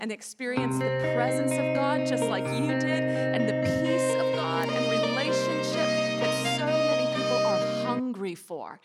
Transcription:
0.57 clean electric guitar C3
0.81 clean electric guitar C4
1.04 clean electric guitar D#4
1.28 clean electric guitar C4
1.51 clean electric guitar D#4
1.75 clean electric guitar C4
1.99 clean electric guitar D#4
2.22 clean electric guitar A#4
2.45 clean electric guitar C3
2.69 clean electric guitar C4
2.93 clean electric guitar D#4
3.16 clean electric guitar C4
3.40 clean electric guitar D#4
3.63 clean electric guitar C4
3.86 clean electric guitar D#4, violin C5
4.10 clean electric guitar A#4
4.33 clean electric guitar C3 A#4, violin A#4
4.57 clean electric guitar A#3
4.69 violin D#5
4.80 clean electric guitar D#4
5.03 clean electric guitar A#4, violin D5
5.27 clean electric guitar G3, violin C5
5.50 clean electric guitar D#4
5.74 clean electric guitar A#3, violin D#5
5.97 clean electric guitar D#4
6.21 clean electric guitar C3 A#4, violin D#5
6.45 clean electric guitar A#3, violin F5
6.68 clean electric guitar D#4, violin D#5
6.91 clean electric guitar A#4
7.15 clean electric guitar G3, violin D#5
7.39 clean electric guitar D#4
7.62 clean electric guitar A#3
7.85 clean electric guitar D#4

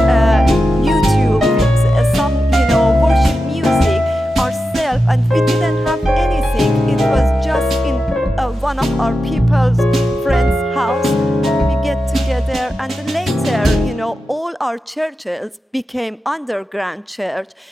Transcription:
Already playing: upright bass C2, grand piano C#3 A#3 C4 E4 E5
0.32 grand piano G5
0.46 upright bass F1, grand piano D#3 G#3 C4 F4 G#5, brush sweep, snare
0.87 grand piano A#5
1.03 upright bass G#1, grand piano G5, snare, hi-hat pedal
1.40 grand piano C#3 G#3 A#3 F4 D#5, muted upright bass stroke, snare
1.58 upright bass A#1, grand piano C#5, brush sweep, snare
1.97 grand piano D5
2.13 upright bass C#2, grand piano D#5, snare, hi-hat pedal
2.52 grand piano F5, snare
2.69 upright bass C2, grand piano C#3 A#3 C4 E4, brush sweep, snare
2.73 grand piano E5
3.09 grand piano G5
3.24 upright bass F2, snare, hi-hat pedal
3.63 grand piano C#3 A#3 C4 E4 G5, snare
3.80 upright bass E2, brush sweep, snare
3.85 grand piano E5
4.35 upright bass G2, snare, hi-hat pedal
4.74 muted upright bass stroke, snare
4.92 upright bass A#1, brush sweep
5.31 grand piano D#4 G#4 C5
5.47 snare, hi-hat pedal
5.86 grand piano D#5, muted upright bass stroke, snare
6.03 upright bass F1, grand piano G5, brush sweep
6.07 grand piano C5 C#5
6.43 grand piano G#5
6.59 upright bass A#1, grand piano C3 C#3 G#3 D#4 G#5, snare, hi-hat pedal
6.98 grand piano A#4 E5 G5, snare
7.14 upright bass C2, brush sweep
7.54 grand piano E4 A#4 C#5
7.70 snare, hi-hat pedal
7.98 grand piano E5
8.08 upright bass C#2, grand piano C#5
8.16 grand piano C5
8.22 upright bass G1, grand piano C#5, brush sweep
8.80 grand piano C3 E3 A#3 C#4, snare, hi-hat pedal
9.36 upright bass A#1, brush sweep
9.78 grand piano F4 G#4 C#5
9.93 snare, hi-hat pedal
10.11 upright bass C2
10.29 upright bass B1, grand piano G#4 C#5 F5
10.48 upright bass F2, brush sweep
10.88 grand piano C5 C#5 G#5
11.04 grand piano C#3 D#3 G#3 C#4, snare, hi-hat pedal
11.43 grand piano C#5 E5 A#5, snare
11.60 upright bass C2, brush sweep
12.14 snare, hi-hat pedal
12.53 muted upright bass stroke, snare
12.70 upright bass G2
12.89 snare
13.07 snare
13.26 grand piano C3 E3 A#3 C#4, floor tom, hi-hat pedal
13.44 snare
13.65 upright bass F1, grand piano C3 F3 G#3 D#4 G#5, kick, snare, crash

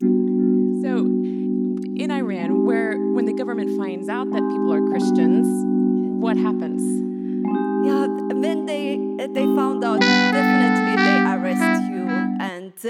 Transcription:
Already playing: vibraphone G3 B3 D4 F#4
2.39 vibraphone G#3 C4
2.46 vibraphone D#4 G4
4.32 vibraphone G#3 C4 D#4
4.37 vibraphone G4
4.92 vibraphone G3 B3
4.99 vibraphone D4 F#4
7.45 vibraphone G#3 C4
7.51 vibraphone D#4 G4
9.37 vibraphone G#3 C4 D#4
9.42 vibraphone G4
9.97 vibraphone G3 B3, muted trumpet B4
10.04 vibraphone D4 F#5
10.32 muted trumpet A4
10.97 muted trumpet G4
11.60 muted trumpet E4

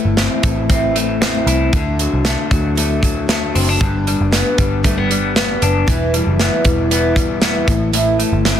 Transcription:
Already playing: clean electric guitar A2 E3, twelve-string acoustic guitar A3 C4 E4
0.05 picked electric bass G1
0.17 twelve-string acoustic guitar E3 A3 C4 E4, snare, closed hi-hat
0.43 picked electric bass A1, twelve-string acoustic guitar A3 C4 E4, kick, closed hi-hat
0.69 twelve-string acoustic guitar A2 E3 A3 C4 E4, kick, closed hi-hat
0.96 twelve-string acoustic guitar A3 C4 E4, closed hi-hat
1.22 twelve-string acoustic guitar E3 A3 C4 E4, snare, closed hi-hat
1.46 picked electric bass C2, twelve-string acoustic guitar A3 C4 E4, closed hi-hat
1.73 picked electric bass D2, twelve-string acoustic guitar D3 A3 D4 F#4, kick, closed hi-hat
1.99 clean electric guitar F#3, twelve-string acoustic guitar A3 D4 F#4, closed hi-hat
2.13 picked electric bass C2
2.24 twelve-string acoustic guitar D3 A3 D4 F#4, snare, closed hi-hat
2.50 picked electric bass D2, clean electric guitar F#3, twelve-string acoustic guitar A3 D4 F#4, kick, closed hi-hat
2.75 twelve-string acoustic guitar D3 A3 D4 F#4, closed hi-hat
3.01 clean electric guitar F#3, twelve-string acoustic guitar A3 D4 F#4, kick, closed hi-hat
3.27 twelve-string acoustic guitar D3 A3 D4 F#4, snare, closed hi-hat
3.52 picked electric bass F#1, twelve-string acoustic guitar A3 D4 F#4, clean electric guitar C4, open hi-hat
3.69 clean electric guitar D4
3.80 picked electric bass G1, twelve-string acoustic guitar G2 D3 G3 B3 D4 G4, kick, closed hi-hat
4.07 twelve-string acoustic guitar G3 B3 D4 G4, closed hi-hat
4.21 picked electric bass F#1
4.31 twelve-string acoustic guitar G3 B3 D4 G4, snare, closed hi-hat
4.57 picked electric bass G1, twelve-string acoustic guitar G3 B3 D4 G4, kick, closed hi-hat
4.83 twelve-string acoustic guitar G2 D3 G3 B3 D4 G4, clean electric guitar A3, kick, closed hi-hat
4.98 clean electric guitar B3
5.09 twelve-string acoustic guitar G3 B3 D4 G4, closed hi-hat
5.35 twelve-string acoustic guitar G3 B3 D4 G4, snare, closed hi-hat
5.61 picked electric bass F#1, twelve-string acoustic guitar G3 B3 D4 G4, closed hi-hat
5.86 picked electric bass E1, twelve-string acoustic guitar E2 B2 E3 G3 B3 E4, kick, closed hi-hat
6.13 twelve-string acoustic guitar E3 G3 B3 E4, closed hi-hat
6.27 picked electric bass F#1
6.39 twelve-string acoustic guitar E3 G3 B3 E4, snare, closed hi-hat
6.64 picked electric bass E1, twelve-string acoustic guitar E3 G3 B3 E4, kick, closed hi-hat
6.90 twelve-string acoustic guitar E2 B2 E3 G3 B3 E4, closed hi-hat
7.16 twelve-string acoustic guitar E3 G3 B3 E4, kick, closed hi-hat
7.40 twelve-string acoustic guitar E3 G3 B3 E4, snare, closed hi-hat
7.67 picked electric bass A1, clean electric guitar A2, twelve-string acoustic guitar A3 C4 E4, kick, closed hi-hat
7.92 twelve-string acoustic guitar A2 E3 A3 C4 E4, closed hi-hat
8.18 twelve-string acoustic guitar A3 C4 E4, closed hi-hat
8.32 picked electric bass G1
8.45 twelve-string acoustic guitar E3 A3 C4 E4, snare, closed hi-hat

